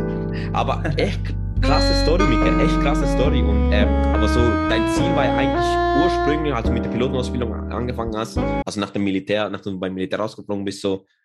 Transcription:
0.00 1.54 G1 medium
0.00 1.58 E3 soft
0.00 1.58 A3 soft
0.00 1.58 D4 soft
0.00 1.58 G4 soft
0.00 1.58 B4 soft
1.56 3.21 F#1 medium
1.63 2.12 C#4 medium
2.19 3.03 D#4 medium
2.41 4.95 E3 soft
2.41 4.94 F#3 medium
2.41 4.95 B3 soft
2.41 4.95 A4 soft
2.41 4.95 C#5 medium
3.02 3.29 C#4 medium
3.25 4.34 C#2 medium
3.25 3.84 B3 medium
3.80 4.94 A3 soft
3.80 4.15 C#4 medium
3.80 4.95 G#4 soft
3.80 4.95 D#5 soft
4.14 4.72 D#4 medium
4.38 4.64 E2 medium
4.67 4.93 B1 medium
4.67 5.01 E4 medium
4.95 6.61 A#1 medium
4.95 6.64 F3 soft
4.95 6.65 A#3 soft
4.95 6.64 D#4 soft
4.95 6.65 G#4 soft
4.95 6.65 C5 soft
5.00 5.56 C#4 medium
5.55 6.66 F4 medium
6.64 8.03 D#2 medium
6.64 8.35 G3 medium
6.64 8.35 C#4 soft
6.64 8.35 D#4 soft
6.64 8.36 E4 soft
6.64 8.36 A#4 soft
8.06 muted upright bass stroke soft
8.36 8.63 G#1 medium
8.36 8.63 D#3 soft
8.36 8.63 G#3 soft
8.36 8.44 B3 medium
8.36 8.63 C#4 soft
8.36 8.63 F#4 soft
8.36 8.63 B4 soft
8.42 8.63 C#4 medium

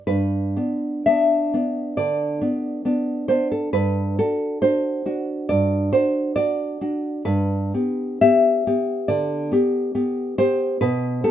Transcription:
0.07 0.55 G2 medium
0.07 1.03 B4 loud
0.57 1.05 B3 medium
0.57 1.06 D4 medium
1.06 1.53 B3 medium
1.06 1.53 D4 medium
1.06 1.93 E5 loud
1.54 2.40 B3 medium
1.54 2.40 D4 medium
1.97 2.40 D3 medium
1.97 3.26 D5 medium
2.41 2.84 B3 medium
2.41 2.84 D4 medium
2.85 3.28 B3 medium
2.85 3.28 D4 medium
3.28 3.69 B3 medium
3.28 3.70 D4 medium
3.28 3.51 C5 loud
3.52 3.73 A4 medium
3.73 4.17 G2 medium
3.73 4.16 B4 loud
4.19 4.61 D4 soft
4.19 4.61 F#4 medium
4.19 4.61 A4 medium
4.62 5.04 D4 medium
4.62 5.05 F#4 medium
4.62 5.45 C5 loud
5.06 5.92 D4 medium
5.06 5.92 F#4 medium
5.49 5.91 G2 medium
5.49 5.90 D5 loud
5.93 6.36 D4 medium
5.93 6.36 F#4 medium
5.93 6.34 C5 loud
6.36 6.80 D4 medium
6.36 6.81 F#4 medium
6.36 7.21 D5 loud
6.81 7.22 D4 medium
6.81 7.22 F#4 medium
7.25 7.72 G2 medium
7.25 8.17 B4 loud
7.74 8.21 B3 medium
7.74 8.21 G4 medium
8.21 8.66 B3 medium
8.21 8.66 G4 medium
8.21 9.06 E5 loud
8.67 9.50 B3 medium
8.67 9.51 G4 medium
9.08 9.50 D3 medium
9.08 10.33 D5 medium
9.52 9.93 B3 medium
9.52 9.94 G4 medium
9.95 10.37 B3 medium
9.95 10.38 G4 medium
10.38 10.77 B3 medium
10.38 10.78 G4 medium
10.38 10.80 C5 loud
10.81 11.22 B2 medium
10.81 11.22 B4 loud
11.24 11.30 B3 medium
11.24 11.30 G4 medium
11.24 11.30 A4 medium

